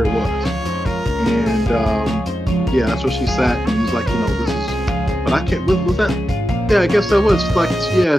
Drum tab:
CC |x-------|--------|--------|--------|
HH |-xxxxxxo|xxxxxxxo|xxxxxxxo|xxxxxxxx|
SD |--o---o-|-oo---o-|-oo---o-|-oo---o-|
BD |oo--oo--|oo--oo--|oo--oo--|oo-ooo-o|

CC |--------|
HH |xxxxxxxo|
SD |-oo---o-|
BD |oo--oo--|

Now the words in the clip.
it was. And um, yeah, that's where she sat and was like, you know, this is but I can't was, was that yeah, I guess that was like yeah,